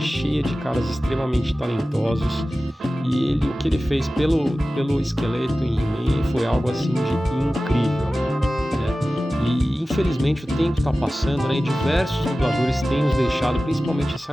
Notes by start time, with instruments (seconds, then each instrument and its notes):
0.01 clean electric guitar E3, closed hi-hat
0.13 fingered electric bass A1, tonewheel organ F3 C4 G4, closed hi-hat, claves, shekere
0.31 closed hi-hat
0.43 clean electric guitar F3 A3 E4 F4 C5, snare, closed hi-hat, shekere
0.59 clean electric guitar E4 C5, muted fingered electric bass stroke, claves
0.73 fingered electric bass D2, clean electric guitar D3 A3 E4 F4 C5, tonewheel organ F3 C4 E4, closed hi-hat, shekere
1.03 fingered electric bass A1, clean electric guitar C3 A3 E4 F4 C5, kick, closed hi-hat, claves, shekere
1.33 fingered electric bass D2, clean electric guitar D3, tonewheel organ F3 C4 E4, kick, closed hi-hat, shekere
1.49 kick, closed hi-hat
1.61 clean electric guitar A3 E4 F4 C5, snare, closed hi-hat, claves, shekere
1.78 fingered electric bass D3, muted clean electric guitar stroke, snare, closed hi-hat
1.91 tonewheel organ F3 C4 E4, closed hi-hat, shekere
2.08 fingered electric bass D2, clean electric guitar F3, closed hi-hat
2.21 clean electric guitar A3 E4 F4 C5, kick, snare, closed hi-hat, claves, shekere
2.39 clean electric guitar E3
2.51 tonewheel organ F3 C4 E4, closed hi-hat, claves, shekere
2.55 fingered electric bass D2
2.68 closed hi-hat
2.80 fingered electric bass C3, clean electric guitar A3 E4 F4 C5, closed hi-hat, shekere
2.84 clean electric guitar F3, snare
2.97 closed hi-hat, claves
3.11 clean electric guitar D3, tonewheel organ F3 C4 F4, closed hi-hat, shekere
3.29 fingered electric bass A1
3.41 clean electric guitar C3 A3 E4 F4 C5, muted fingered electric bass stroke, kick, closed hi-hat, claves, shekere
3.59 fingered electric bass D2
3.71 fingered electric bass D2, clean electric guitar D3, tonewheel organ F3 C4 F4, kick, closed hi-hat, shekere
3.87 kick
4.00 clean electric guitar A3 E4 F4 C5, closed hi-hat, claves, shekere
4.16 fingered electric bass C2, clean electric guitar E3, snare, closed hi-hat
4.29 tonewheel organ F3 C4 E4, kick, closed hi-hat, shekere
4.45 fingered electric bass D3, clean electric guitar F3, snare, closed hi-hat
4.59 clean electric guitar A3 E4 C5, muted clean electric guitar stroke, kick, snare, open hi-hat, claves, shekere
4.74 clean electric guitar E3, closed hi-hat
4.88 fingered electric bass A1, tonewheel organ F3 C4 E4, closed hi-hat, claves, shekere
5.04 closed hi-hat
5.17 clean electric guitar F3 A3 E4 F4 C5, snare, closed hi-hat, shekere
5.32 clean electric guitar E4 F4 C5, muted fingered electric bass stroke, snare, claves
5.47 fingered electric bass D2, clean electric guitar D3, tonewheel organ F3 C4 E4 E5, closed hi-hat, shekere
5.77 fingered electric bass A1, clean electric guitar C3 A3 E4 F4 C5, tonewheel organ G5, kick, open hi-hat, claves, shekere
6.06 fingered electric bass D2, clean electric guitar D3 A3 E4 F4 C5, kick, ride bell, shekere
6.23 tonewheel organ F3 C4 E4, kick, shekere
6.36 clean electric guitar A3 E4 F4 C5, snare, ride bell, claves, shekere
6.52 fingered electric bass D2, clean electric guitar E3, kick, snare, shekere
6.65 trombone section G2, tonewheel organ F3 C4 E4, trombone G3, trumpet G4, muted fingered electric bass stroke, ride bell, shekere
6.80 fingered electric bass D3, clean electric guitar F3, shekere
6.95 trombone section A2, clean electric guitar A3 E4 F4, trombone A3, trumpet A4, open hi-hat, claves, shekere
7.10 fingered electric bass F2, clean electric guitar E3, ride bell, shekere
7.25 kick, ride bell, claves, shekere
7.40 fingered electric bass A1, shekere
7.53 trombone section A2, clean electric guitar F3 A3 E4 F4 C5, trombone A3, trumpet A4, snare, ride bell, shekere
7.69 fingered electric bass D3, tonewheel organ F3 C4 G4, kick, snare, claves, shekere
7.84 clean electric guitar D3, ride bell, shekere
7.99 fingered electric bass C2, shekere
8.10 trombone section C3, trombone C4, trumpet C5, ride bell, claves, shekere
8.14 tonewheel organ F3 C4 F4, clean electric guitar A3 E4 F4 C5
8.29 fingered electric bass D3, shekere
8.40 trombone section C3, clean electric guitar D3, trombone C4, trumpet C5, kick, ride bell, shekere
8.58 tonewheel organ F3 C4 E4, muted fingered electric bass stroke, kick, shekere
8.71 fingered electric bass D2, clean electric guitar A3 E4 F4 C5, snare, ride bell, claves, shekere
8.86 trombone section D3, clean electric guitar E3, trombone D4, trumpet D5, kick, snare, shekere
9.01 fingered electric bass D3, tonewheel organ F3 C4 E4, ride bell, shekere
9.17 clean electric guitar F3, muted fingered electric bass stroke, snare, shekere
9.30 fingered electric bass D2, clean electric guitar A3 E4 F4 C5, open hi-hat, claves, shekere
9.46 clean electric guitar E3, muted fingered electric bass stroke, shekere
9.60 fingered electric bass D2, kick, ride bell, claves, shekere
9.76 shekere
9.89 fingered electric bass D2, clean electric guitar F3 A3 E4 F4 C5, snare, ride bell, shekere
10.04 tonewheel organ F3 C4 G4, kick, ride bell, claves, shekere
10.19 fingered electric bass D2, clean electric guitar D3, snare, ride bell, shekere
10.35 snare, shekere
10.47 fingered electric bass D2, clean electric guitar C3 A3 E4 F4, tonewheel organ F3 C4 E4, ride bell, claves, shekere
10.52 clean electric guitar C5
10.65 shekere
10.77 fingered electric bass D2, clean electric guitar D3, kick, ride bell, shekere
10.93 tonewheel organ F3 C4 E4, kick, snare, shekere
11.06 clean electric guitar A3 E4, snare, ride bell, claves, shekere
11.10 clean electric guitar F4 C5
11.22 fingered electric bass D2, clean electric guitar E3, kick, snare, shekere
11.37 trombone section G2, tonewheel organ F3 C4 E4, trombone G3, trumpet G4, muted fingered electric bass stroke, snare, ride bell, shekere
11.52 fingered electric bass D3, clean electric guitar F3, snare, shekere
11.66 trombone section A2, clean electric guitar A3 E4 F4 C5, trombone A3, trumpet A4, open hi-hat, claves, shekere
11.81 fingered electric bass F2, clean electric guitar E3, ride bell
11.85 shekere
11.95 kick, ride bell, claves, shekere
12.10 fingered electric bass A1, shekere
12.24 trombone section A2, clean electric guitar F3 A3 E4 F4 C5, trombone A3, trumpet A4, snare, ride bell, shekere
12.38 fingered electric bass D3, tonewheel organ F3 C4 G4, trombone section F3, clean electric guitar E4 F4 C5, trombone F4, trumpet F5, kick, claves, shekere
12.53 clean electric guitar D3, ride bell, shekere
12.68 fingered electric bass C2, shekere
12.82 clean electric guitar C3 A3 E4 F4 C5, trombone section C3, tonewheel organ F3 C4 E4, trombone C4, trumpet C5, ride bell, claves, shekere
12.97 fingered electric bass D3
13.01 shekere
13.12 clean electric guitar D3, kick, ride bell, shekere
13.27 tonewheel organ F3 C4 E4, muted fingered electric bass stroke, kick, shekere
13.41 fingered electric bass D2, clean electric guitar A3 E4 F4 C5, snare, ride bell, claves, shekere
13.56 clean electric guitar E3, kick, snare, shekere
13.69 fingered electric bass D3, tonewheel organ F3 C4 E4, ride bell, shekere
13.85 clean electric guitar F3, muted fingered electric bass stroke, snare, shekere
14.00 fingered electric bass D2, clean electric guitar A3 E4 F4 C5, tonewheel organ A5, open hi-hat, claves, shekere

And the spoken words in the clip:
cheia de caras extremamente talentosos e ele o que ele fez pelo, pelo esqueleto em He-Man foi algo assim de incrível. Né? E infelizmente o tempo está passando, né? E diversos dubladores têm nos deixado, principalmente essa